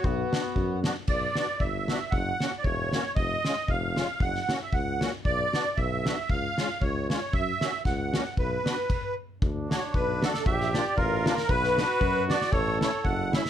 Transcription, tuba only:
X:1
M:2/4
L:1/8
Q:"Swing" 1/4=115
K:Bm
V:1 name="Tuba" clef=bass
B,,, z F,,2 | B,,, z G,,,2 | F,,, z E,,,2 | ^E,,, z E,,,2 |
F,,, z C,,2 | B,,, z B,,,2 | C,, z C,,2 | F,, z C,,2 |
B,,, z3 | [K:D] D,,2 B,,,2 | _B,,,2 A,,,2 | B,,,2 F,,2 |
A,,,2 F,,,2 |]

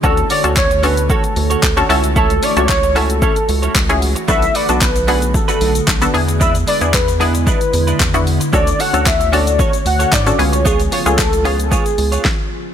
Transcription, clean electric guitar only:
X:1
M:4/4
L:1/16
Q:1/4=113
K:F#m
V:1 name="Clean electric guitar"
[CFAc] z [CFAc] [CFAc] z2 [CFAc] z [CFAc] z2 [CFAc] z [CFAc] [CEAc] z | [CEAc] z [CEAc] [CEAc] z2 [CEAc] z [CEAc] z2 [CEAc] z4 | [A,DFB] z [A,DFB] [A,DFB] z2 [A,DFB] z2 [A,DFB] [A,DFB] z4 z | [G,DEB] z [G,DEB] [G,DEB] z2 [G,DEB] z [G,DEB] z2 [G,DEB] z4 |
[CFAc] z [CFAc] [CFAc] z2 [CFAc] z [CFAc] z2 [CFAc] z4 | [B,^EGc] z [B,EGc] [B,EGc] z2 [B,EGc] z [B,EGc] z2 [B,EGc] z4 |]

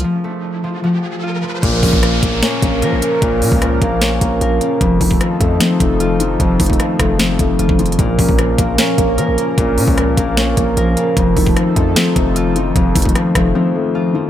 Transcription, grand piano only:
X:1
M:4/4
L:1/8
Q:1/4=151
K:Bbm
V:1 name="Grand piano" clef=bass
z8 | B,, D, F, B, D B, F, D, | B,, D, F, B, D B, F, D, | F,, E, F, =A, C A, F, E, |
F,, E, F, =A, C A, F, E, | B,, D, F, B, D B, F, D, | B,, D, F, B, D B, F, D, | F,, E, F, =A, C A, F, E, |
F,, E, F, =A, C A, F, E, |]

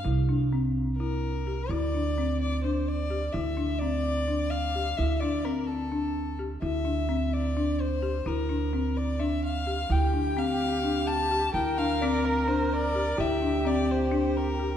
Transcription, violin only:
X:1
M:7/8
L:1/8
Q:1/4=128
K:Dm
V:1 name="Violin"
z4 B3 | d3 d c d2 | e2 d3 f2 | e d B A3 z |
e3 d2 c2 | B3 d e f2 | g2 f3 a2 | g f d B c d2 |
e2 d c2 B2 |]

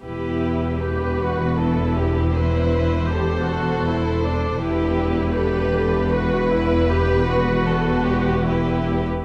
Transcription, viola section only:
X:1
M:3/4
L:1/16
Q:1/4=78
K:Em
V:1 name="Viola section"
E4 G2 F2 E4 | E4 G2 F2 E2 D2 | E4 G4 F2 E2 | G2 F6 E3 z |]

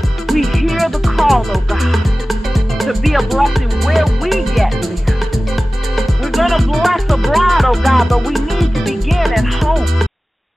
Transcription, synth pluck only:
X:1
M:4/4
L:1/16
Q:"Swing 16ths" 1/4=119
K:Em
V:1 name="Synth pluck"
z E B, z E E z G E B G z2 E B, z | A A z c A e c z2 A E z A A z c | A e c z2 A E z A A A c a z A c | z E B, z E E z G E B G z2 E B, z |
E E z G E B G z2 E B, z E E z G |]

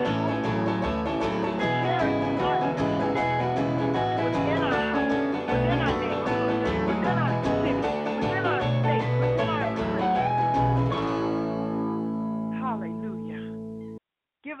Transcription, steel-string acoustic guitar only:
X:1
M:4/4
L:1/8
Q:"Swing" 1/4=154
K:A
V:1 name="Steel-string acoustic guitar"
[A,,E,A,CE] [A,CE] [A,,E,A,CE] [A,CE] [E,A,CE] [A,CE] [A,,E,A,CE] [A,CE] | [E,,B,,E,G,B,E] [E,G,B,E] [E,,B,,E,G,B,E] [E,G,B,E] [E,G,B,E] [E,G,B,E] [E,,B,,E,G,B,E] [E,G,B,E] | [E,,B,,E,G,B,E] [E,G,B,E] [E,,B,,E,G,B,E] [E,G,B,E] [E,G,B,E] [E,G,B,E] [E,,B,,E,G,B,E] [E,G,B,E] | [D,A,DF] [A,DF] [D,A,DF] [A,DF] [D,A,DF] [A,DF] [D,A,DF] [A,DF] |
[A,,E,A,CE] [A,CE] [A,,E,A,CE] [A,CE] [E,G,B,E] [E,G,B,E] [E,,B,,E,G,B,E] [E,G,B,E] | [D,A,DF] [A,DF] [D,A,DF] [A,DF] [D,A,DF] [A,DF] [D,A,DF] [A,DF] | [A,,E,A,CE] [A,CE] [A,,E,A,CE] [A,CE] [E,G,B,E] [E,G,B,E] [E,,B,,E,G,B,E] [E,G,B,E] | [A,,E,A,CE]8- |
[A,,E,A,CE]8 |]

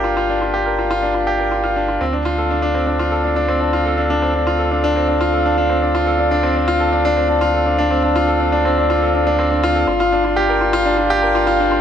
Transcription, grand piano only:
X:1
M:4/4
L:1/16
Q:1/4=122
K:Gdor
V:1 name="Grand piano"
F F D F G B F F D F G B F F D F | C D F A D D C D F A D D C D F A | D D C D F A D D C D F A D D C D | F A D D C D F A D D C D F A D D |
C D F A D D C D F A D D C D F A | F F D F G B F F D F G B F F D F |]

